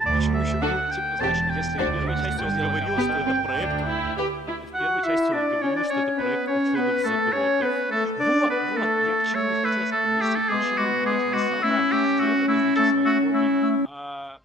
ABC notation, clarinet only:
X:1
M:4/4
L:1/16
Q:1/4=104
K:G
V:1 name="Clarinet"
z16 | z16 | [K:Amix] F2 E2 D2 C D C2 B,2 C2 B,2 | A,2 C2 B,2 A,2 D2 B,2 A,4 |
A,2 A,2 A,2 A,2 ^G,2 G,2 G,2 G,2 | A,2 A,2 A,2 A,2 A,2 A,2 A,2 A,2 |]